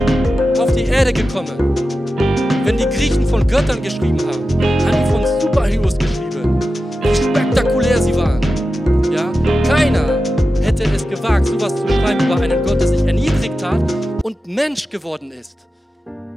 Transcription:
0.00 0.34 D#1 medium
0.00 0.64 D#3 medium
0.00 0.64 G#3 medium
0.00 0.66 G#3 medium
0.00 14.21 A#3 medium
0.00 0.66 C4 medium
0.00 0.67 D#4 medium
0.00 0.64 F4 medium
0.00 0.68 F4 loud
0.00 14.21 A#4 medium
0.07 0.24 C4 loud
0.07 snare medium
0.07 shaker medium
0.25 0.32 A#4 medium
0.25 kick medium
0.25 shaker soft
0.38 0.54 C5 loud
0.55 shaker medium
0.68 0.82 G1 loud
0.68 3.08 C#3 medium
0.68 3.08 A#3 medium
0.68 0.78 F4 medium
0.68 3.08 G4 medium
0.68 kick loud
0.68 shaker medium
0.85 1.08 G1 medium
0.85 shaker soft
0.99 kick loud
1.15 1.26 G1 medium
1.15 snare medium
1.15 shaker medium
1.29 shaker medium
1.46 shaker soft
1.59 1.73 C#2 loud
1.59 1.75 F4 medium
1.76 1.89 F4 medium
1.76 shaker medium
1.90 shaker soft
2.07 shaker soft
2.18 2.33 G1 medium
2.18 3.08 G3 medium
2.18 3.09 A#3 medium
2.18 2.36 G4 medium
2.22 3.10 G4 loud
2.37 2.49 C4 medium
2.37 shaker medium
2.50 2.66 C4 medium
2.50 snare medium
2.50 shaker medium
2.67 2.75 A#4 medium
2.67 kick medium
2.67 shaker soft
2.81 2.97 C5 medium
2.97 3.08 F1 medium
2.97 shaker medium
3.10 3.24 G#1 loud
3.10 5.51 C3 medium
3.10 5.51 G#3 medium
3.10 5.51 D#4 medium
3.10 3.21 F4 medium
3.10 shaker medium
3.28 3.51 G#1 medium
3.28 shaker soft
3.41 kick loud
3.58 3.68 G#1 medium
3.58 snare medium
3.58 shaker medium
3.72 shaker medium
3.89 shaker soft
4.01 4.15 D#2 medium
4.01 4.17 F4 medium
4.19 4.31 F4 medium
4.19 shaker medium
4.32 shaker medium
4.49 5.18 F1 medium
4.49 shaker soft
4.60 5.51 G#3 medium
4.60 5.51 C4 medium
4.60 5.52 D#4 medium
4.60 4.78 G#4 medium
4.64 5.53 G#4 loud
4.79 4.92 F4 medium
4.79 shaker medium
4.93 5.09 D#5 medium
4.93 snare medium
4.93 shaker medium
5.10 5.22 G#4 loud
5.10 kick medium
5.10 shaker soft
5.23 5.39 C5 medium
5.40 shaker medium
5.53 5.67 F1 loud
5.53 10.34 D#3 medium
5.53 10.34 G#3 medium
5.53 5.63 F4 medium
5.53 7.93 F4 medium
5.53 kick loud
5.53 shaker medium
5.70 5.93 F1 medium
5.70 shaker soft
5.84 kick loud
6.00 6.11 F1 medium
6.00 snare medium
6.00 shaker medium
6.14 shaker medium
6.31 shaker soft
6.44 6.57 C2 medium
6.44 6.59 F4 medium
6.61 6.74 F4 medium
6.61 shaker medium
6.75 shaker soft
6.92 shaker soft
7.02 7.18 F1 medium
7.02 9.43 G#3 medium
7.02 9.43 C4 medium
7.02 9.44 D#4 medium
7.02 7.21 G#4 medium
7.06 9.45 F4 loud
7.21 7.34 C4 medium
7.21 shaker medium
7.35 7.51 C4 loud
7.35 snare medium
7.35 shaker medium
7.52 7.60 A#4 medium
7.52 kick medium
7.52 shaker soft
7.65 7.81 C5 medium
7.82 7.93 D#1 medium
7.82 shaker medium
7.95 8.09 F1 medium
7.95 10.36 D#4 medium
7.95 8.05 F4 loud
7.95 shaker medium
8.12 8.36 F1 medium
8.12 shaker soft
8.26 kick loud
8.43 8.53 F1 medium
8.43 snare medium
8.43 shaker medium
8.56 shaker medium
8.74 shaker soft
8.86 9.00 C2 medium
8.86 9.02 F4 medium
9.03 9.16 F4 medium
9.03 shaker medium
9.17 shaker medium
9.34 10.03 D#1 medium
9.34 shaker soft
9.45 10.35 G#3 medium
9.45 10.36 C4 medium
9.45 10.37 D#4 medium
9.45 10.37 F4 loud
9.45 9.63 G#4 medium
9.64 9.76 C4 medium
9.64 shaker medium
9.78 9.94 C4 loud
9.78 snare medium
9.78 shaker medium
9.94 10.02 A#4 medium
9.94 kick medium
9.94 shaker soft
10.08 10.24 C5 medium
10.25 shaker medium
10.38 10.51 G1 medium
10.38 12.78 C#3 medium
10.38 12.78 A#3 medium
10.38 10.48 F4 medium
10.38 12.78 G4 medium
10.38 kick loud
10.38 shaker soft
10.55 10.78 G1 medium
10.55 shaker soft
10.68 kick loud
10.85 10.96 G1 medium
10.85 snare medium
10.85 shaker medium
10.99 shaker soft
11.16 shaker soft
11.29 11.42 C#2 medium
11.29 11.44 F4 medium
11.46 11.59 F4 medium
11.46 shaker medium
11.59 shaker medium
11.76 shaker soft
11.87 12.03 G1 medium
11.87 12.78 G3 medium
11.87 12.78 A#3 medium
11.87 12.06 G4 medium
11.87 12.80 G4 loud
12.06 12.19 C4 medium
12.06 shaker medium
12.19 12.36 C4 loud
12.19 snare medium
12.19 shaker medium
12.37 12.44 A#4 medium
12.37 kick medium
12.37 shaker soft
12.50 12.66 C5 medium
12.67 12.78 F1 medium
12.67 shaker medium
12.80 12.94 G#1 medium
12.80 14.21 C3 medium
12.80 14.21 G#3 medium
12.80 14.21 D#4 medium
12.80 12.90 F4 medium
12.80 shaker medium
12.97 13.20 G#1 medium
12.97 shaker soft
13.27 13.38 G#1 medium
13.27 snare medium
13.27 shaker medium
13.41 shaker medium
13.58 shaker soft
13.71 13.85 D#2 medium
13.71 13.87 F4 medium
13.88 14.01 F4 medium
13.88 shaker medium
14.02 shaker soft
14.18 14.21 F1 medium

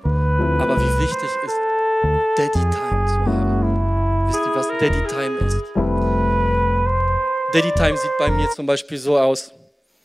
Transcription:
0.05 0.60 D2 medium
0.05 1.13 B4 loud
0.39 0.83 F3 medium
0.39 0.84 A3 medium
0.39 0.85 C4 medium
0.39 0.85 E4 medium
0.77 1.04 C2 loud
1.11 1.47 C5 loud
1.47 2.56 A4 loud
2.04 2.15 D2 medium
2.55 2.71 F2 medium
2.55 3.28 G#4 medium
2.91 4.29 F#1 medium
3.25 3.70 G#3 medium
3.25 3.70 A#3 medium
3.25 3.70 C#4 medium
3.25 3.71 E4 medium
3.25 3.64 F#4 medium
3.63 5.41 E4 medium
4.33 4.71 G#4 medium
4.70 5.07 A#4 medium
4.89 5.01 E1 medium
5.05 5.61 G#4 medium
5.41 5.56 F#1 medium
5.75 7.15 F1 medium
5.75 6.77 G3 medium
5.75 6.77 A3 medium
5.75 6.78 C4 medium
5.75 6.78 E4 medium
5.79 6.88 B4 loud
6.86 7.58 C5 loud
7.57 7.94 D5 medium
7.75 7.87 E1 medium
7.93 8.30 C5 medium
8.27 8.42 F1 medium
8.27 8.55 A#4 medium

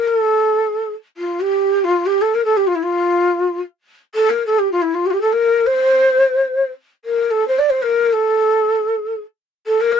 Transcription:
0.08 0.20 A#4 medium
0.20 0.91 A4 medium
1.17 1.42 F4 medium
1.41 1.86 G4 medium
1.84 2.07 F4 medium
2.06 2.23 G4 medium
2.21 2.36 A4 medium
2.34 2.44 A#4 medium
2.44 2.58 A4 medium
2.57 2.69 G4 medium
2.67 2.77 F4 medium
2.75 2.84 E4 medium
2.83 3.59 F4 medium
4.15 4.31 A4 medium
4.30 4.45 A#4 medium
4.46 4.60 A4 medium
4.59 4.71 G4 medium
4.72 4.84 F4 medium
4.82 4.96 E4 medium
4.94 5.07 F4 medium
5.06 5.12 G4 medium
5.10 5.15 F4 medium
5.10 5.20 G4 medium
5.21 5.34 A4 medium
5.32 5.68 A#4 medium
5.66 6.66 C5 medium
7.05 7.32 A#4 medium
7.30 7.47 A4 medium
7.48 7.60 C5 medium
7.59 7.71 D5 medium
7.70 7.84 C5 medium
7.82 8.14 A#4 medium
8.13 9.20 A4 medium
9.67 9.82 A4 medium
9.81 9.94 A#4 medium
9.92 9.99 C5 medium

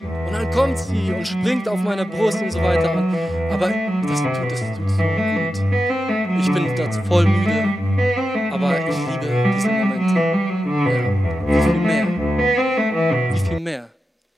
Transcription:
0.06 0.86 E2 medium
0.87 1.07 F#2 medium
1.08 1.28 A3 soft
1.28 1.48 F#3 soft
1.48 1.68 G3 medium
1.68 1.88 F#3 medium
1.89 2.10 G3 soft
2.11 2.32 E3 soft
2.34 2.53 A3 medium
2.54 2.73 E2 medium
2.75 2.93 E3 medium
2.93 3.11 F#3 medium
3.12 3.30 E3 medium
3.31 3.49 E2 medium
3.50 3.68 G3 medium
3.68 3.86 A3 medium
3.87 4.05 F#3 medium
4.05 4.23 D3 medium
4.25 4.42 C3 medium
4.42 4.60 B2 medium
4.61 4.79 A2 medium
4.79 4.97 G2 medium
4.99 5.16 E3 medium
5.17 5.35 A3 medium
5.36 5.54 E3 medium
5.54 5.72 G2 medium
5.72 5.90 B3 medium
5.89 6.08 C4 medium
6.09 6.27 A3 medium
6.28 6.46 F#3 medium
6.47 6.66 D3 medium
6.65 6.85 B2 medium
6.86 7.05 A2 medium
7.05 7.24 G2 medium
7.25 7.44 G3 medium
7.45 7.63 A3 medium
7.64 7.81 G3 medium
7.80 7.98 G2 medium
7.98 8.16 B3 medium
8.17 8.35 C4 medium
8.35 8.53 A3 medium
8.53 8.71 F#3 medium
8.70 8.89 E3 medium
8.88 9.07 D3 medium
9.06 9.25 C3 medium
9.25 9.43 B2 medium
9.44 9.62 G3 medium
9.64 9.81 A3 medium
9.82 9.99 G3 medium
9.97 10.15 F#3 medium
10.16 10.34 E3 medium
10.33 10.51 G3 medium
10.50 10.69 F#3 medium
10.67 10.87 D3 medium
10.86 11.06 B2 medium
11.04 11.25 G2 medium
11.23 11.45 E2 medium
11.44 11.64 D2 medium
11.65 11.85 F3 medium
11.84 12.03 A3 medium
12.04 12.22 F3 medium
12.20 12.38 D2 medium
12.39 12.57 B3 medium
12.58 12.75 C4 medium
12.77 12.94 A3 medium
12.94 13.11 E3 medium
13.12 13.29 B2 medium
13.29 13.46 G2 medium
13.45 13.58 E2 medium

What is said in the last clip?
Und dann kommt sie und springt auf meine Brust und so weiter. Und, aber das tut, das tut so gut. Ich bin da voll müde, aber ich liebe diese Momente. Ja, wie viel mehr? Wie viel mehr?